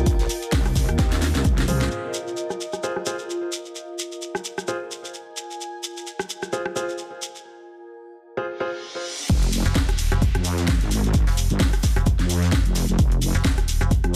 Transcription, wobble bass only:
0.53 C2
0.89 D#2
1.35 C2
1.68 C2
9.30 F1
10.35 F2
10.81 G#1
11.50 G1
12.19 F2
12.66 F1
12.89 F1
12.99 F1
14.04 F2

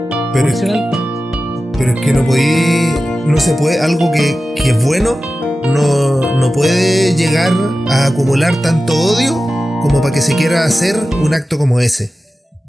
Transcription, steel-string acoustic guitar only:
Already playing: D#3 F3 A#3 F4 A#4
0.11 A#2
0.52 A#3
0.92 F3
1.34 D4
1.75 A#2
2.14 A#4
2.56 F3
2.96 D4
3.36 D#3
3.77 A#3
4.18 F3
4.59 D#4
4.82 F4
5.00 D#3
5.42 A#4
5.83 F3
6.24 F4
6.64 A#2
7.05 A#3
7.45 F3
7.86 D4
8.27 A#2
8.68 A#4
9.07 F3
9.48 D4
9.90 D#3
10.12 A#3
10.30 F3
10.53 F4
10.71 D#3
10.94 A#4
11.11 F3

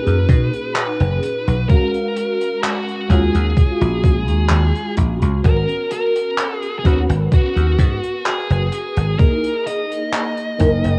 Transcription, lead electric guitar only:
Already playing: B4
0.76 B4
1.69 A#4
2.63 F#4
3.10 G#4
5.45 A#4
5.92 A#4
6.55 G#4
6.79 G#4
6.86 F#4
7.34 F#4
8.26 G#4
9.19 A#4
9.67 D#5

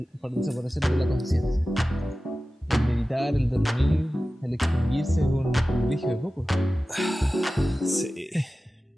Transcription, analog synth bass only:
0.72 E2
0.83 E2
1.07 B1
1.31 E2
1.43 E1
1.54 E2
1.67 E1
1.78 E1
2.02 B1
2.61 D2
2.72 D2
2.96 A1
3.32 A1
3.56 A1
3.79 D2
3.91 E2
4.50 E2
4.62 E2
4.85 B1
5.09 E2
5.21 E1
5.32 E2
5.45 E1
5.56 E1
5.79 B1
6.39 F#2
6.50 F#2
6.74 C#2
7.21 C#2
7.57 F#1
7.68 C#2

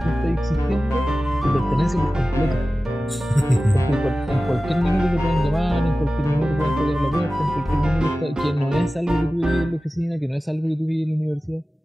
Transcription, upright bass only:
0.01 A#1
0.54 C2
1.43 G1
1.97 F1
2.85 A#1
3.39 C2
4.28 G1
4.81 F1
5.70 A#1
6.24 C2
7.11 G1
7.65 F1
8.01 F2
8.37 F2
8.73 A#1
9.08 A#1
9.44 C2

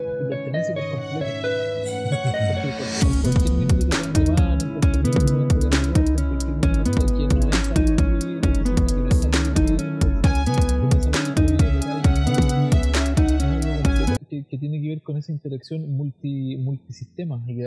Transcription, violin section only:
0.76 D#5
0.99 F#5
1.22 E5
1.89 F#5
10.24 G#5
11.59 E5
11.82 G#5
12.04 F#5
12.72 E5
13.17 F#5
13.62 E5
13.85 G#5

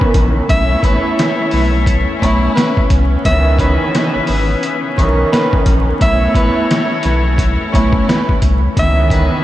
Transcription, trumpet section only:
Already playing: G#4 B4 E5
0.49 A4 C#5 E5
3.25 G#4 B4 E5
6.01 F#4 A4 C#5
8.77 G#4 B4 E5

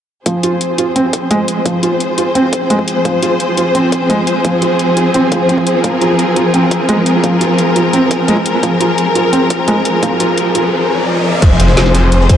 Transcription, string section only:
0.26 F3 C4 G#4 C5
5.84 A#4
11.42 F3 C4 G#4 C5

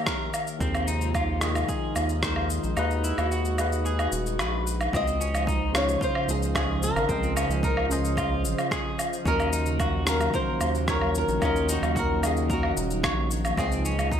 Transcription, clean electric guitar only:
0.06 A#4
0.61 C4
0.87 D#4
1.15 F4
1.69 G#4
2.23 C5
2.77 D#4
3.04 E4
3.31 F#4
3.86 G#4
4.40 B4
4.94 C4
5.21 C#4
5.47 D#4
6.01 F4
6.55 G#4
7.09 C4
7.36 C#4
7.64 D#4
8.17 F4
8.71 G#4
9.26 C#4
9.53 D#4
9.80 F#4
10.34 A#4
10.88 C#5
11.42 C#4
11.69 D#4
11.95 F#4
12.50 A#4
13.04 C#5
13.58 C4
13.85 C#4
14.12 D#4

